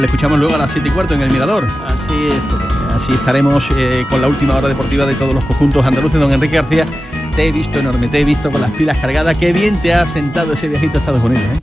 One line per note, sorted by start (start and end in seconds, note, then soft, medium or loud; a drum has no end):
0.00 0.11 F#4 medium
0.07 0.17 G#1 medium
0.07 1.66 G#2 medium
0.07 0.18 G#4 medium
0.07 kick loud
0.07 closed hi-hat medium
0.18 0.35 G#1 medium
0.18 0.27 B4 medium
0.28 2.08 F#4 medium
0.28 0.47 B4 medium
0.28 0.70 F#6 loud
0.28 closed hi-hat medium
0.47 0.73 D#2 medium
0.47 1.86 G#3 medium
0.47 0.68 B4 medium
0.47 snare loud
0.47 closed hi-hat medium
0.69 1.29 D#4 medium
0.69 0.79 C#5 medium
0.69 0.88 G#6 medium
0.69 snare soft
0.69 closed hi-hat medium
0.78 0.87 D#2 medium
0.78 0.89 D#5 medium
0.88 1.14 F#1 medium
0.88 1.48 B3 medium
0.88 1.08 B4 medium
0.88 1.30 G#6 medium
0.88 kick medium
0.88 snare soft
0.88 closed hi-hat medium
1.08 1.86 D#3 medium
1.08 1.28 G#4 medium
1.08 kick medium
1.08 closed hi-hat medium
1.18 1.35 G#1 medium
1.28 1.87 D#4 medium
1.28 1.38 B4 medium
1.28 1.86 D#6 medium
1.28 snare loud
1.28 closed hi-hat medium
1.38 1.49 A#4 medium
1.49 1.87 B3 medium
1.49 1.59 B4 medium
1.49 closed hi-hat medium
1.58 1.69 D#5 medium
1.67 1.77 C#2 medium
1.67 1.86 G#2 medium
1.67 1.79 B4 medium
1.67 closed hi-hat medium
1.79 1.88 A#4 medium
1.87 1.98 F#1 medium
1.87 3.49 F#2 medium
1.87 1.99 G#4 medium
1.87 kick loud
1.87 closed hi-hat medium
1.98 2.16 F#1 medium
1.98 2.08 A#4 medium
2.08 3.90 E4 medium
2.08 2.28 A#4 medium
2.08 2.50 D#6 medium
2.08 kick medium
2.08 closed hi-hat medium
2.27 2.54 C#2 medium
2.27 3.67 F#3 medium
2.27 2.50 A#4 medium
2.27 snare medium
2.27 closed hi-hat medium
2.49 3.09 C#4 medium
2.49 2.60 C#5 medium
2.49 2.70 E6 medium
2.49 kick medium
2.49 closed hi-hat medium
2.59 2.68 C#2 medium
2.59 2.70 E5 medium
2.69 2.95 E1 loud
2.69 3.29 A#3 medium
2.69 2.90 C#5 medium
2.69 2.90 D#6 medium
2.69 kick loud
2.69 snare soft
2.69 closed hi-hat medium
2.89 3.68 C#3 medium
2.89 3.10 A#4 medium
2.89 3.08 C#6 medium
2.89 kick medium
2.89 closed hi-hat medium
2.99 3.16 F#1 medium
3.09 3.68 C#4 medium
3.09 3.20 C#5 medium
3.09 3.70 E6 medium
3.09 snare medium
3.09 closed hi-hat medium
3.20 3.30 B4 medium
3.30 3.68 A#3 medium
3.30 3.40 C#5 medium
3.30 snare soft
3.30 closed hi-hat medium
3.40 3.50 E5 medium
3.50 3.59 A#1 medium
3.50 3.67 F#2 medium
3.50 3.62 C#5 medium
3.50 snare soft
3.50 closed hi-hat medium
3.62 3.71 A#4 medium
3.70 3.79 F#1 medium
3.70 4.89 F#2 medium
3.70 3.80 G#4 medium
3.70 5.27 E6 medium
3.70 kick loud
3.70 closed hi-hat medium
3.81 3.98 F#1 medium
3.81 3.90 A#4 medium
3.91 5.51 E4 medium
3.91 4.09 A#4 medium
3.91 closed hi-hat medium
4.10 4.36 C#2 medium
4.10 5.49 F#3 medium
4.10 4.30 A#4 medium
4.10 snare medium
4.10 closed hi-hat medium
4.30 4.39 B3 medium
4.30 4.40 C#5 medium
4.30 snare medium
4.39 4.49 C#2 medium
4.39 5.50 C#4 soft
4.39 4.51 E5 medium
4.39 snare soft
4.51 4.76 E1 medium
4.51 5.49 A#3 medium
4.51 4.72 C#5 medium
4.51 kick loud
4.51 snare medium
4.61 snare medium
4.70 5.48 C#3 medium
4.70 4.91 A#4 medium
4.70 mid tom medium
4.80 4.97 F#1 medium
4.80 snare medium
4.90 5.10 A#2 medium
4.90 5.01 C#5 medium
4.90 kick medium
5.01 5.11 B4 medium
5.01 mid tom medium
5.10 5.30 G#2 medium
5.10 5.20 C#5 medium
5.10 snare medium
5.21 5.31 E5 medium
5.21 floor tom medium
5.30 5.40 F#1 medium
5.30 5.49 F#2 medium
5.30 5.41 C#5 medium
5.30 kick medium
5.41 5.51 A#4 medium
5.41 kick medium
5.49 5.94 E1 medium
5.49 7.11 E2 medium
5.49 7.11 G#3 medium
5.49 5.91 D#4 soft
5.49 6.31 G#4 medium
5.49 5.72 A#4 medium
5.49 kick medium
5.49 closed hi-hat medium
5.71 5.92 G#4 medium
5.71 kick medium
5.71 closed hi-hat medium
5.92 6.92 D#4 medium
5.92 6.02 D#5 medium
5.92 snare loud
5.92 closed hi-hat medium
6.01 6.19 D#2 medium
6.01 6.12 B4 medium
6.11 7.32 E3 medium
6.11 6.23 G#4 medium
6.11 kick medium
6.11 closed hi-hat soft
6.22 6.48 B1 medium
6.22 6.43 B4 medium
6.32 6.41 E4 medium
6.32 kick medium
6.32 snare soft
6.32 closed hi-hat medium
6.41 7.12 F#4 soft
6.41 6.52 C#5 medium
6.50 6.61 B1 medium
6.50 7.31 B2 medium
6.50 6.72 G#4 medium
6.50 closed hi-hat medium
6.72 6.89 E2 medium
6.72 6.83 C#5 medium
6.72 snare medium
6.72 closed hi-hat medium
6.83 6.92 B4 medium
6.92 7.13 D#4 medium
6.92 7.03 E5 medium
6.92 closed hi-hat soft
7.03 7.12 C#5 medium
7.12 7.29 D#2 medium
7.12 7.31 E2 medium
7.12 7.32 G#3 medium
7.12 7.33 D#4 medium
7.12 7.31 G#4 medium
7.12 7.23 D#5 medium
7.12 closed hi-hat medium
7.24 7.32 A#4 medium
7.31 7.75 G#1 medium
7.31 8.91 G#2 medium
7.31 8.93 B3 medium
7.31 7.72 D#4 medium
7.31 8.12 F#4 medium
7.31 7.53 A#4 medium
7.31 kick medium
7.31 closed hi-hat medium
7.53 7.73 G#4 medium
7.53 closed hi-hat medium
7.72 8.73 D#4 medium
7.72 7.83 D#5 medium
7.72 snare loud
7.72 closed hi-hat medium
7.83 8.00 F#1 medium
7.83 7.92 B4 medium
7.91 9.10 G#3 medium
7.91 8.03 G#4 medium
7.91 kick medium
7.91 closed hi-hat medium
8.03 8.29 D#2 medium
8.03 8.23 B4 medium
8.12 8.93 F#4 medium
8.12 closed hi-hat medium
8.23 8.33 C#5 medium
8.32 8.42 D#2 medium
8.32 9.10 D#3 medium
8.32 8.53 G#4 medium
8.32 kick medium
8.32 snare soft
8.32 closed hi-hat medium
8.53 8.70 G#2 loud
8.53 8.63 C#5 medium
8.53 snare medium
8.53 closed hi-hat medium
8.63 8.73 B4 medium
8.73 8.94 D#4 medium
8.73 8.83 D#5 medium
8.73 snare soft
8.73 closed hi-hat medium
8.83 8.94 C#5 medium
8.93 9.11 C#2 medium
8.93 9.11 G#2 medium
8.93 9.11 B3 medium
8.93 9.14 D#4 soft
8.93 9.12 F#4 medium
8.93 9.04 D#5 medium
8.93 kick medium
8.93 closed hi-hat medium
9.04 9.13 A#4 medium
9.13 9.57 D#2 medium
9.13 9.91 D#3 medium
9.13 9.92 A#3 soft
9.13 9.53 C#4 medium
9.13 9.92 F#4 medium
9.13 9.34 A#4 medium
9.13 kick medium
9.13 closed hi-hat medium
9.34 9.54 G#4 medium
9.34 kick medium
9.34 closed hi-hat medium
9.54 9.92 C#4 medium
9.54 9.64 D#5 medium
9.54 snare medium
9.54 closed hi-hat medium
9.64 9.81 C#2 medium
9.64 9.75 C#5 medium
9.73 9.91 F#3 medium
9.73 9.84 A#4 medium
9.73 kick medium
9.73 closed hi-hat medium
9.84 9.93 A#1 medium
9.84 10.04 B4 medium
9.93 10.11 D#2 medium
9.93 10.91 D#3 medium
9.93 10.92 C#4 medium
9.93 10.33 F#4 medium
9.93 kick medium
9.93 closed hi-hat medium
10.04 10.14 C#5 medium
10.14 10.23 D#2 medium
10.14 10.34 G#4 medium
10.14 closed hi-hat medium
10.33 10.52 D#3 medium
10.33 10.43 E4 medium
10.33 10.45 C#5 medium
10.33 snare medium
10.33 closed hi-hat medium
10.43 10.73 F#4 medium
10.43 10.55 B4 medium
10.53 10.91 G#3 medium
10.53 10.65 E5 medium
10.53 snare soft
10.53 closed hi-hat medium
10.65 10.74 C#5 medium
10.74 10.91 F#2 medium
10.74 10.92 F#4 medium
10.74 10.84 D#5 medium
10.74 closed hi-hat medium
10.85 10.93 A#4 medium
10.94 11.13 E2 medium
10.94 11.37 E2 medium
10.94 11.59 G#3 soft
10.94 11.59 D#4 soft
10.94 11.59 G#4 medium
10.94 11.14 A#4 medium
10.94 kick medium
10.94 closed hi-hat medium
11.13 11.34 A#2 medium
11.13 11.35 G#4 medium
11.13 closed hi-hat medium
11.34 11.53 B2 medium
11.34 11.45 D#5 medium
11.34 snare loud
11.34 closed hi-hat medium
11.45 11.59 D#2 medium
11.45 11.56 B4 medium
11.53 11.59 C#3 medium
11.53 kick medium
11.53 closed hi-hat medium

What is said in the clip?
Le escuchamos luego a las 7 y cuarto en el Mirador. Así espero. Eh, Así estaremos eh, con la última hora deportiva de todos los conjuntos andaluces. Don Enrique García, te he visto enorme, te he visto con las pilas cargadas. Qué bien te ha sentado ese viajito a Estados Unidos. ¿eh?